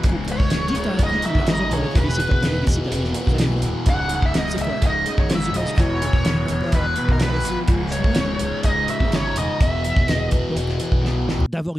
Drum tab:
HH |x-x-x-x-x-x-x-x-|x-x-x-x-x-x-x-x-|x-x-x-x-x-x-x-x-|x-x-x-x-x-x-x-x-|
SD |----o----o--o---|----o----o--o---|----o-------o--o|----o-------oo--|
FT |----------------|----------------|----------------|----------------|
BD |o--o----o--o----|o--o--o----o----|o--o----o--o----|o--o----o--o----|

HH |x-x-x-x-x-x-x-x-|x-x-x-x-x-x-----|
SD |----o-------o---|----o----o--o-o-|
FT |----------------|---------------o|
BD |o--o----o--o----|o--o--o----o----|